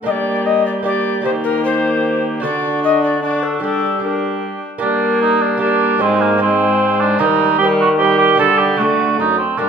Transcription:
0.03 trombone G3, lute G3 A#3 D4 G4, viola A#3, cor anglais G4, recorder D#5
0.10 recorder D5
0.46 recorder D#5
0.66 recorder D5
0.83 lute A#3 D4 G4, viola A#3, cor anglais G4, recorder D5
1.22 trombone D#3, lute D#3 A#3 D#4 G4, viola A#3, cor anglais G4, recorder C5
1.44 recorder A#4
1.65 recorder C5
2.40 trombone D3, lute D3 D4 F#4 A4, viola D4, cor anglais F#4
2.44 recorder D5
2.83 recorder D#5
3.03 recorder D5
3.23 viola D4, cor anglais F#4, recorder D5
3.43 recorder A4
3.60 trombone G3, lute G3 D4 G4, viola D4, cor anglais G4, recorder A4
3.99 lute D4 G4, cor anglais G4
4.04 viola D4, recorder A#4
4.78 lute G3 A#3 G4, viola A#3, cor anglais D4, recorder A#4
4.83 trombone G3
5.21 cor anglais D#4
5.41 cor anglais D4
5.57 lute A#3 G4, viola A#3, cor anglais D4, recorder A#4
5.98 trombone G#2, lute G#3 C4 D#4, viola G#3, cor anglais C4, recorder C5
6.02 lute G#2
6.21 cor anglais A#3
6.37 lute G#3 C4 D#4, cor anglais C4
6.42 viola G#3, recorder C5
7.00 cor anglais D4
7.19 trombone D#3, lute D#3 A#3 D#4, viola G3, cor anglais D#4, recorder C5
7.26 recorder A#4
7.58 viola G3, cor anglais G4, recorder C5
7.65 recorder A#4
7.81 cor anglais F#4
7.98 viola G3, cor anglais G4, recorder C5
8.03 recorder A#4
8.18 cor anglais G4
8.35 lute D3 A3 D4 G4, cor anglais A4, recorder D5
8.39 trombone D3, viola G3
8.57 cor anglais G4
8.76 trombone D3, lute A3 D4, viola A3, cor anglais F#4, recorder D5
8.81 lute D3
9.19 lute F#2, trombone F#2, cor anglais D#4
9.38 cor anglais C4
9.57 lute G2 A#3 D4, trombone G2, viola G3, cor anglais D4, recorder A#4

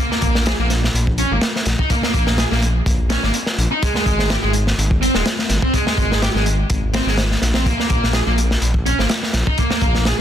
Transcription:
0.11 distorted electric guitar A#3, snare
0.22 detuned saw bass A#1, distorted electric guitar A#3, kick, closed hi-hat
0.35 snare
0.46 distorted electric guitar G#4, snare, closed hi-hat
0.59 detuned saw bass A#1, distorted electric guitar A#3
0.70 snare, closed hi-hat
0.84 snare
0.94 detuned saw bass A#1, closed hi-hat
1.07 kick
1.18 distorted electric guitar C#4, closed hi-hat
1.31 detuned saw bass G#1, distorted electric guitar A#3
1.41 snare, closed hi-hat
1.56 snare
1.66 detuned saw bass A#1, snare, closed hi-hat
1.79 distorted electric guitar D#4, kick
1.90 distorted electric guitar A#3, kick, closed hi-hat
2.03 distorted electric guitar A#3, snare
2.14 detuned saw bass A#1, distorted electric guitar A#3, kick, closed hi-hat
2.27 snare
2.38 distorted electric guitar G#4, snare, closed hi-hat
2.51 detuned saw bass A#1, distorted electric guitar A#3, snare
2.62 closed hi-hat
2.86 detuned saw bass A#1, kick, closed hi-hat
3.10 distorted electric guitar C#4, snare, closed hi-hat
3.23 detuned saw bass G#1, distorted electric guitar A#3, snare
3.34 closed hi-hat
3.46 snare
3.58 detuned saw bass A#1, closed hi-hat
3.71 distorted electric guitar D#4
3.83 distorted electric guitar G#3, kick, closed hi-hat
3.95 distorted electric guitar G#3, snare
4.06 detuned saw bass G#1, distorted electric guitar G#3, kick, closed hi-hat
4.19 snare
4.30 distorted electric guitar G4, snare, closed hi-hat
4.43 detuned saw bass G#1, distorted electric guitar G#3
4.53 closed hi-hat
4.67 snare
4.78 detuned saw bass G#1, closed hi-hat
4.91 kick
5.02 distorted electric guitar C4, closed hi-hat
5.15 detuned saw bass D#1, distorted electric guitar G#3, snare
5.26 snare, closed hi-hat
5.39 snare
5.50 detuned saw bass G#1, snare, closed hi-hat
5.62 distorted electric guitar C4, kick
5.74 distorted electric guitar G#3, kick, closed hi-hat
5.87 distorted electric guitar G#3, snare
5.98 detuned saw bass G#1, distorted electric guitar G#3, kick, closed hi-hat
6.12 snare
6.22 distorted electric guitar G4, snare, closed hi-hat
6.34 detuned saw bass G#1, distorted electric guitar G#3, snare
6.46 closed hi-hat
6.70 detuned saw bass G#1, kick, closed hi-hat
6.94 distorted electric guitar C4, snare, closed hi-hat
7.06 detuned saw bass G#1, distorted electric guitar G#3, snare
7.18 snare, closed hi-hat
7.31 snare
7.42 detuned saw bass A#1, snare, closed hi-hat
7.54 distorted electric guitar C4, snare, closed hi-hat
7.66 distorted electric guitar A#3, kick, closed hi-hat
7.79 distorted electric guitar A#3, snare
7.90 detuned saw bass A#1, distorted electric guitar A#3, kick, closed hi-hat
8.04 snare
8.13 distorted electric guitar G#4, snare, closed hi-hat
8.27 detuned saw bass A#1, distorted electric guitar A#3
8.38 closed hi-hat
8.51 snare
8.61 detuned saw bass A#1, closed hi-hat
8.74 kick
8.86 distorted electric guitar C#4, closed hi-hat
8.98 detuned saw bass G#1, distorted electric guitar A#3, snare
9.09 snare, closed hi-hat
9.23 snare
9.33 detuned saw bass A#1, snare, closed hi-hat
9.47 distorted electric guitar D#4, kick
9.58 distorted electric guitar A#3, kick, closed hi-hat
9.71 distorted electric guitar A#3, snare
9.81 detuned saw bass A#1, distorted electric guitar A#3, kick, closed hi-hat
9.95 snare
10.05 distorted electric guitar G#4, snare, closed hi-hat

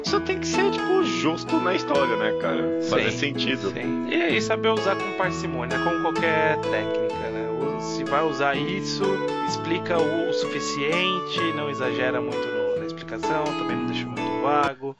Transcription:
0.06 upright bass E2, steel-string acoustic guitar E3
0.52 steel-string acoustic guitar B3 E4 G#4, bouzouki A4
0.78 bouzouki G#4
1.01 upright bass B1, steel-string acoustic guitar B2
1.46 steel-string acoustic guitar B3 E4 B4, bouzouki A4
1.94 upright bass E2, steel-string acoustic guitar E3, bouzouki B4
2.41 steel-string acoustic guitar B3 E4 G#4
2.88 upright bass B1, steel-string acoustic guitar B2
3.34 steel-string acoustic guitar B3 E4 G#4
3.82 steel-string acoustic guitar B3 E4 G#4
4.29 upright bass A1, steel-string acoustic guitar A3
4.77 steel-string acoustic guitar E4 A4 C#5, bouzouki G#4
5.00 bouzouki F#4
5.23 upright bass E2, steel-string acoustic guitar E3
5.70 steel-string acoustic guitar E4 C#5, bouzouki G#4
6.16 upright bass A1, steel-string acoustic guitar A3, bouzouki A4
6.63 steel-string acoustic guitar E4 A4 C#5, bouzouki B4
7.09 upright bass E2, steel-string acoustic guitar E3, bouzouki A4
7.61 steel-string acoustic guitar A3 E4 C#5
8.06 steel-string acoustic guitar E4 C#5, bouzouki G#4
8.54 upright bass D2, steel-string acoustic guitar D3
9.01 steel-string acoustic guitar D4 F#4 A4, bouzouki B4
9.28 bouzouki A4
9.48 upright bass A1, steel-string acoustic guitar A3
9.95 steel-string acoustic guitar D4 F#4 A4
9.99 bouzouki B4
10.42 upright bass D2, steel-string acoustic guitar D3, bouzouki C#5
10.89 steel-string acoustic guitar D4 F#4 A4, bouzouki D5
11.36 upright bass A1, steel-string acoustic guitar A3, bouzouki C#5
11.83 steel-string acoustic guitar D4 F#4 A4
12.30 steel-string acoustic guitar D4 F#4 A4, bouzouki B4
12.76 upright bass E2, steel-string acoustic guitar E3
13.23 steel-string acoustic guitar D4 E4 G#4, bouzouki A4
13.46 bouzouki G#4
13.69 upright bass B1, steel-string acoustic guitar B2
14.16 steel-string acoustic guitar D4 E4 B4, bouzouki A4
14.63 upright bass E2, steel-string acoustic guitar E3, bouzouki B4

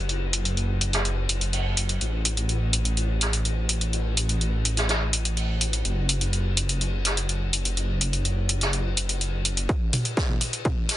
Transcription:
Already playing: detuned saw bass F#1
0.09 closed hi-hat, ride
0.33 closed hi-hat, ride
0.45 closed hi-hat
0.57 closed hi-hat, ride
0.81 closed hi-hat, ride
0.93 snare, closed hi-hat
1.05 closed hi-hat, ride
1.29 closed hi-hat, ride
1.41 closed hi-hat, ride
1.53 closed hi-hat, open hi-hat
1.77 closed hi-hat, ride
1.89 closed hi-hat, ride
2.01 detuned saw bass A1, closed hi-hat, ride
2.25 closed hi-hat, ride
2.37 closed hi-hat
2.49 closed hi-hat, ride
2.73 closed hi-hat, ride
2.85 closed hi-hat
2.97 closed hi-hat, ride
3.21 snare, closed hi-hat, ride
3.33 closed hi-hat
3.45 closed hi-hat, ride
3.69 closed hi-hat, ride
3.81 closed hi-hat
3.93 closed hi-hat, ride
4.17 closed hi-hat, ride
4.29 closed hi-hat
4.41 closed hi-hat, ride
4.65 closed hi-hat, ride
4.77 snare, closed hi-hat
4.89 snare, closed hi-hat, ride
5.13 closed hi-hat, ride
5.25 closed hi-hat
5.37 closed hi-hat, open hi-hat
5.61 closed hi-hat, ride
5.73 closed hi-hat, ride
5.85 detuned saw bass F#1, closed hi-hat, ride
6.09 closed hi-hat, ride
6.21 closed hi-hat
6.33 closed hi-hat, ride
6.56 closed hi-hat, ride
6.69 closed hi-hat
6.81 closed hi-hat, ride
7.05 snare, closed hi-hat, ride
7.17 closed hi-hat
7.29 closed hi-hat, ride
7.53 closed hi-hat, ride
7.65 closed hi-hat
7.77 closed hi-hat, ride
8.01 closed hi-hat, ride
8.13 closed hi-hat
8.25 closed hi-hat, ride
8.49 closed hi-hat, ride
8.61 snare, closed hi-hat
8.73 closed hi-hat, ride
8.97 closed hi-hat, ride
9.09 closed hi-hat, ride
9.21 closed hi-hat, ride
9.45 closed hi-hat, ride
9.57 closed hi-hat
9.69 kick, closed hi-hat
9.93 mid tom, open hi-hat, ride
10.05 closed hi-hat
10.17 kick, snare, closed hi-hat
10.29 mid tom
10.41 open hi-hat, ride
10.53 closed hi-hat
10.65 kick, closed hi-hat, mid tom
10.89 snare, open hi-hat, ride

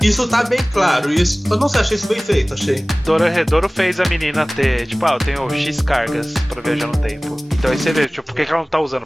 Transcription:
0.01 cello A2, kick, closed hi-hat, shaker
0.16 closed hi-hat, shaker
0.30 cello A2, open hi-hat, shaker
0.45 closed hi-hat, shaker
0.59 kick, clap, closed hi-hat, shaker
0.74 cello D3, closed hi-hat, shaker
0.88 open hi-hat, shaker
1.03 closed hi-hat, shaker
1.17 cello G2, kick, closed hi-hat, shaker
1.32 closed hi-hat, shaker
1.45 cello G2, open hi-hat, shaker
1.61 closed hi-hat, shaker
1.74 kick, clap, closed hi-hat, shaker
1.90 closed hi-hat, shaker
2.03 cello G3, open hi-hat, shaker
2.19 clap, closed hi-hat, shaker
2.32 cello G2, kick, closed hi-hat, shaker
2.48 closed hi-hat, shaker
2.61 cello G2, open hi-hat, shaker
2.77 closed hi-hat, shaker
2.90 kick, clap, closed hi-hat, shaker
3.05 cello G#2, closed hi-hat, shaker
3.19 cello A2, open hi-hat, shaker
3.34 closed hi-hat, shaker
3.48 kick, closed hi-hat, shaker
3.63 closed hi-hat, shaker
3.76 cello A2, open hi-hat, shaker
3.92 closed hi-hat, shaker
4.05 kick, clap, closed hi-hat, shaker
4.21 closed hi-hat, shaker
4.34 cello A2, open hi-hat, shaker
4.50 clap, closed hi-hat, shaker
4.63 cello A2, kick, closed hi-hat, shaker
4.79 closed hi-hat, shaker
4.92 cello A2, open hi-hat, shaker
5.07 closed hi-hat, shaker
5.21 kick, clap, closed hi-hat, shaker
5.36 cello C#3, closed hi-hat, shaker
5.49 cello D3, open hi-hat, shaker
5.65 closed hi-hat, shaker
5.78 kick, closed hi-hat, shaker
5.94 closed hi-hat, shaker
6.07 cello D3, open hi-hat, shaker
6.23 closed hi-hat, shaker
6.36 kick, clap, closed hi-hat, shaker
6.52 closed hi-hat, shaker
6.65 cello D3, open hi-hat, shaker
6.80 clap, closed hi-hat, shaker
6.94 cello D3, kick, closed hi-hat, shaker
7.09 closed hi-hat, shaker
7.23 cello D3, open hi-hat, shaker
7.38 closed hi-hat, shaker
7.51 kick, snare, closed hi-hat, shaker
7.59 snare
7.67 cello D3, snare, closed hi-hat, shaker
7.73 snare
7.80 snare, open hi-hat, shaker
7.88 snare
7.96 snare, closed hi-hat, shaker

